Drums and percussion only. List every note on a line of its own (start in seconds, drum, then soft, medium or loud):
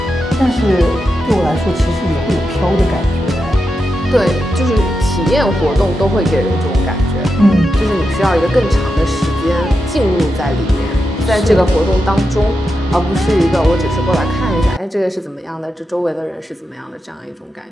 0.31 snare loud
0.31 open hi-hat medium
0.69 snare soft
0.81 kick loud
0.81 open hi-hat medium
1.06 kick medium
1.30 snare loud
1.30 open hi-hat medium
1.68 snare soft
1.79 kick loud
1.79 open hi-hat medium
2.30 snare loud
2.30 open hi-hat medium
2.79 kick loud
2.79 open hi-hat medium
3.04 kick medium
3.28 snare medium
3.28 open hi-hat medium
3.53 kick loud
3.78 open hi-hat medium
4.27 snare loud
4.27 open hi-hat medium
4.77 kick loud
4.77 open hi-hat medium
5.01 kick medium
5.26 snare loud
5.26 open hi-hat medium
5.76 kick loud
5.76 open hi-hat medium
6.25 snare loud
6.25 open hi-hat medium
6.63 snare soft
6.75 kick loud
6.75 open hi-hat medium
7.00 kick medium
7.25 snare loud
7.25 open hi-hat medium
7.74 kick loud
7.74 open hi-hat medium
8.23 snare medium
8.23 open hi-hat medium
8.72 kick loud
8.72 open hi-hat medium
8.97 kick medium
9.22 snare loud
9.22 open hi-hat medium
9.71 kick loud
9.71 open hi-hat medium
10.20 snare loud
10.20 open hi-hat medium
10.69 kick loud
10.69 open hi-hat medium
10.94 kick medium
11.20 snare medium
11.43 mid tom medium
11.56 floor tom medium
11.68 kick medium
11.68 crash loud
11.68 crash medium
11.93 kick medium
12.17 snare loud
12.17 crash medium
12.42 kick medium
12.67 snare medium
12.91 snare medium
13.15 snare medium
13.28 snare medium
13.40 snare loud
13.52 snare medium
13.64 kick loud
13.64 open hi-hat medium
14.13 snare loud
14.13 open hi-hat medium
14.63 kick loud
14.63 open hi-hat medium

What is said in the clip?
但是对我来说，其实也会有飘的感觉。对，就是体验活动都会给人这种感觉。嗯，就是你需要一个更长的时间进入在里面，在这个活动当中，而不是一个我只是过来看一下，哎，这个是怎么样的，这周围的人是怎么样的这样一种感觉。